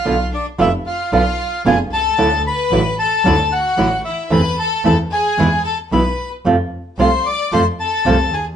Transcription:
<<
  \new Staff \with { instrumentName = "Bandoneon" } { \time 4/4 \key d \dorian \tempo 4 = 112 f''8 d''8 e''8 f''8 f''4 gis''8 a''8~ | a''8 b''4 a''4 fis''4 e''8 | b''8 a''8 a''8 gis''4 a''8 b''8. r16 | r4 c'''8 d'''8 c'''8 a''4 gis''8 | }
  \new Staff \with { instrumentName = "Violin section" } { \time 4/4 \key d \dorian f'8 d'8 e'8 f'8 f'4 gis'8 a'8~ | a'8 b'4 a'4 fis'4 e'8 | b'8 a'8 a'8 gis'4 a'8 b'8. r16 | r4 c''8 d''8 c''8 a'4 gis'8 | }
  \new Staff \with { instrumentName = "Nylon-string guitar" } { \time 4/4 \key d \dorian <b, d b d' f'>8 r8 <b, d b d' f'>8 r8 <b, d b d' f'>8 r8 <b, d b d' f'>8 r8 | <d fis a e' fis'>8 r8 <d fis a e' fis'>8 r8 <d fis a e' fis'>8 r8 <d fis a e' fis'>8 r8 | <e a c' e'>8 r8 <e a c' e'>8 r8 <b, e gis b e'>8 r8 <b, e gis b e'>8 r8 | <c f a c' f'>8 r8 <c f a c' f'>8 r8 <c f a c' f'>8 r8 <c f a c' f'>8 r8 | }
  \new Staff \with { instrumentName = "Double bass" } { \clef bass \time 4/4 \key d \dorian b,,8 r8 f,,8 r8 b,,8 r8 f,,8 c,8 | d,8 r8 a,,8 r8 d,8 r8 a,,8 r8 | e,8 r8 e,8 r8 e,8 r8 b,,8 r8 | f,8 r8 c,8 r8 f,8 r8 c,8 dis,8 | }
>>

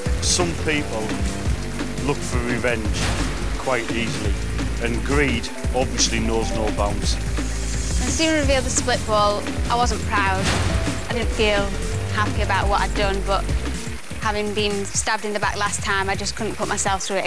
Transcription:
<<
  \new Staff \with { instrumentName = "Synth bell" } { \time 4/4 \key g \major \tempo 4 = 172 b'16 r16 a'8 r8 a'16 a'16 r2 | r1 | r1 | r2 r8 a''8 r8. e''16~ |
e''16 r4. e''8 g''16 d''4. | r1 | r1 | r2 r8 e''8 r8. b'16~ |
b'16 r16 a'8 r8 a'16 a'16 r2 | r1 | }
  \new Staff \with { instrumentName = "Analog synth pad" } { \time 4/4 \key g \major <g d' fis'>2 <bes f' a'>2~ | <bes f' a'>1~ | <bes f' a'>1 | <b c' g'>1~ |
<b c' g'>1~ | <b c' g'>2.~ <b c' g'>8 <g d' fis'>8~ | <g d' fis'>1~ | <g d' fis'>1~ |
<g d' fis'>2 <bes f' a'>2~ | <bes f' a'>1 | }
  \new Staff \with { instrumentName = "Analog synth bass" } { \clef bass \time 4/4 \key g \major e,,2 g,2 | g,,2~ g,,8. c,8 r8. | g,,2 r2 | a,,2~ a,,8. d,8 r8. |
a,,2 e,,2 | a,,2~ a,,8. d,8 r8. | e,,2 e,2 | e,,2~ e,,8. a,,8 r8. |
e,,2 g,2 | g,,2~ g,,8. c,8 r8. | }
  \new DrumStaff \with { instrumentName = "Drums" } \drummode { \time 4/4 <hh bd cymr>16 sn16 <hh bd cymr>16 sn16 <hh cymr sn>16 sn16 <hho cymr sn>16 sn16 <hh cymr>16 sn16 <hh cymr>16 sn16 <hh cymr sn>16 bd16 <hh cymr sn>8 | <hh bd cymr>16 sn16 <hh cymr>8 <hh cymr sn>16 sn16 <hh cymr>8 <hh cymr>16 cymr16 <hh bd cymr sn>8 <hh cymr sn>8 <hh cymr>8 | <hh bd cymr sn>16 sn16 <hh bd cymr>16 sn16 <hh cymr sn>16 sn16 <hho cymr sn>16 <cymr sn>16 <hh cymr sn>16 <cymr sn>16 <hh cymr sn>16 <cymr sn>16 <hh cymr sn>16 <cymr sn tommh>16 <hh cymr sn toml>16 <cymr sn>32 <cymr sn>32 | <hh bd cymr>16 sn16 <hh cymr>8 <hh cymr sn>16 sn16 <hh cymr>8 <hh cymr>16 cymr16 <hh bd cymr>8 <hh cymr sn>8 <hh cymr sn>8 |
<hh bd cymr>16 sn16 <hh bd cymr>16 sn16 <hh cymr sn>16 sn16 <hho cymr sn>16 sn16 <hh cymr>16 sn16 <hh cymr>16 sn16 <hh cymr sn>16 bd16 <hh cymr sn>8 | <hh bd cymr>16 sn16 <hh cymr>8 <hh cymr sn>16 sn16 <hh cymr>8 <hh cymr>16 cymr16 <hh bd cymr>8 <hh cymr sn>8 <hh cymr sn>8 | <hh bd cymr>16 sn16 <hh bd cymr>16 sn16 <hh cymr sn>16 sn16 <hho cymr>16 sn16 <hh cymr>16 sn16 <hh cymr>16 sn16 <hh cymr sn>16 bd16 <hh cymr sn>8 | <hh bd cymr>16 sn16 <hh cymr>8 <hh cymr sn>16 sn16 <hh cymr>8 <hh cymr>16 cymr16 <hh bd cymr>8 <hh cymr sn>8 <hh cymr sn>8 |
<hh bd cymr>16 sn16 <hh bd cymr>16 sn16 <hh cymr sn>16 sn16 <hho cymr sn>16 sn16 <hh cymr>16 sn16 <hh cymr>16 sn16 <hh cymr sn>16 bd16 <hh cymr sn>8 | <hh bd cymr>16 sn16 <hh cymr>8 <hh cymr sn>16 sn16 <hh cymr>8 <hh cymr>16 cymr16 <hh bd cymr sn>16 sn16 <hh cymr sn>8 <hh cymr>16 cymr16 | }
>>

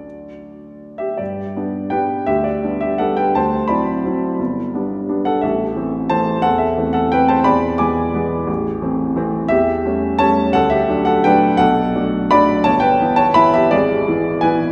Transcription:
<<
  \new Staff \with { instrumentName = "Grand piano" } { \time 3/4 \key d \major \tempo 4 = 172 d''2~ d''8 <g' e''>8 | \key g \major <g' d''>2 <b' g''>4 | <g' e''>8 <g' d''>4 <g' e''>8 <a' fis''>8 <b' g''>8 | <c'' a''>4 <d'' b''>2~ |
<d'' b''>2 r8 <a' fis''>8 | <a' e''>2 <c'' a''>4 | <a' fis''>8 <a' e''>4 <a' fis''>8 <b' g''>8 <c'' a''>8 | <d'' b''>4 <gis'' d'''>2~ |
<gis'' d'''>2 r4 | \key e \dorian <g' e''>2 <cis'' a''>4 | <a' fis''>8 <g' e''>4 <a' fis''>8 <b' g''>4 | <a' fis''>2 <d'' b''>4 |
<cis'' a''>8 <b' g''>4 <cis'' a''>8 <e'' b''>8 <g' e''>8 | <gis' d''>2 <b' gis''>4 | }
  \new Staff \with { instrumentName = "Grand piano" } { \time 3/4 \key d \major <d, fis a d'>2. | \key g \major g,4 <g b d'>4 <g b d'>4 | d,4 <g b d'>4 <g b d'>4 | d,4 <fis c' e'>4 <fis c' e'>4 |
g,,4 <g b d'>4 <g b d'>4 | a,,4 <e a c'>4 <e a c'>4 | e,4 <e a c'>4 <e a c'>4 | e,4 <e gis b>4 <e gis b>4 |
a,,4 <e a c'>4 <e a c'>4 | \key e \dorian e,4 <g a cis'>4 <g a cis'>4 | d,4 <fis a d'>4 <fis a d'>4 | b,,4 <fis a d'>4 <fis a d'>4 |
g,,4 <e b e'>4 <e b e'>4 | gis,,4 <e b e'>4 <e b e'>4 | }
>>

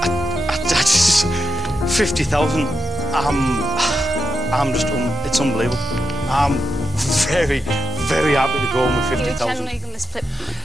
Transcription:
<<
  \new Staff \with { instrumentName = "Tenor saxophone" } { \time 4/4 \key aes \lydian \tempo 4 = 102 f'8 ees'8 f'16 g'16 aes'2 r8 | c'8 bes4 g'8 f'8 ees'8 d'16 ees'8. | ees'8 c'4 d'2 r8 | r4 c'8 g'4~ g'16 f'8. ees'8 | }
  \new Staff \with { instrumentName = "Grand piano" } { \time 4/4 \key aes \lydian <f aes c' f'>8 r8 <f aes c' f'>8 r8 <f aes c' aes'>8 r8 <f aes c' f'>8 r8 | <aes bes c' ees'>8 r8 <aes bes c' d'>8 r8 <aes bes c' ees'>8 r8 <aes bes c' ees'>8 r8 | <ees g bes ees'>8 r8 <ees g bes c'>8 r8 <d f bes d'>8 r8 <d f bes d'>8 r8 | <ees aes c' ees'>8 r8 <ees aes c' ees'>8 r8 <ees aes c' ees'>8 r8 <ees aes c' ees'>8 r8 | }
  \new Staff \with { instrumentName = "Double bass" } { \clef bass \time 4/4 \key aes \lydian f,8 c,4 f,8 f,8. c,8 r16 d,16 g,,16 | aes,,8 ees,4 d,8 r16 c,16 c,4 a,,8 | bes,,8 bes,4 bes,,8 bes,,8. f,,8 r16 g,,16 g,,16 | aes,,8 c,8 aes,8 ees,4 aes,,8 des,8 d,8 | }
>>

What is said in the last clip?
I, I, I just fifty thousand. I'm, I'm just, um, it's unbelievable. I'm very, very happy to go on with you were genuinely going to split.